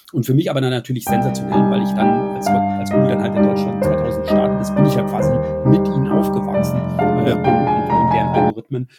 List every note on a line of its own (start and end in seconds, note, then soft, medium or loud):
1.07 1.53 C2 soft
1.07 1.53 G5 soft
1.52 1.98 G3 soft
1.52 1.98 D#4 soft
1.52 1.98 G4 soft
1.52 2.01 G#5 medium
2.00 2.43 G3 soft
2.00 2.43 D#4 soft
2.00 2.44 G4 soft
2.00 2.47 G5 medium
2.46 2.91 G2 soft
2.46 2.91 F5 medium
2.91 3.34 G3 soft
2.91 3.35 D#4 soft
2.91 3.35 G4 soft
2.91 3.37 D#5 soft
3.36 3.80 G3 soft
3.36 3.80 D#4 soft
3.36 3.80 G4 soft
3.36 3.83 D5 soft
3.82 4.28 D#2 soft
3.82 4.28 C5 soft
4.28 4.73 G3 soft
4.28 4.73 D#4 soft
4.28 4.73 G4 soft
4.28 4.76 D#5 medium
4.76 5.18 G3 soft
4.76 5.18 D#4 soft
4.76 5.18 G4 soft
4.76 5.21 D5 medium
5.20 5.64 D#2 soft
5.20 6.34 C5 soft
5.65 6.07 G3 soft
5.65 6.07 D#4 soft
5.65 6.08 G4 soft
6.10 6.52 G3 soft
6.10 6.52 D#4 soft
6.10 6.52 G4 soft
6.54 7.00 F1 soft
6.54 7.00 D5 soft
6.99 7.43 G#3 soft
6.99 7.44 D4 soft
6.99 7.44 F4 soft
6.99 7.46 F5 medium
7.44 7.87 G#3 soft
7.44 7.87 D4 soft
7.44 7.87 F4 soft
7.44 7.68 G5 medium
7.67 7.90 G#5 medium
7.90 8.33 F1 soft
7.90 8.12 A#5 medium
8.11 8.34 G#5 medium
8.34 8.50 G#3 soft
8.34 8.50 D4 soft
8.34 8.50 F4 soft
8.34 8.50 G5 medium